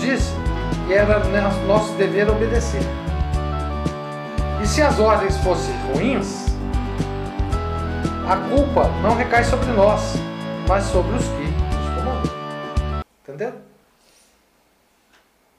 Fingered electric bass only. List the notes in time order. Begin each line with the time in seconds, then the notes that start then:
0.20 E1
0.46 G#1
0.98 A1
2.29 A1
2.55 C#2
3.07 D2
4.38 D2
4.64 D2
5.30 D2
5.43 G1
6.48 G1
6.74 G1
7.40 F#1
7.52 E1
8.57 E1
8.83 E1
9.36 A1
10.67 A1
10.93 A1
11.46 D2
12.77 D2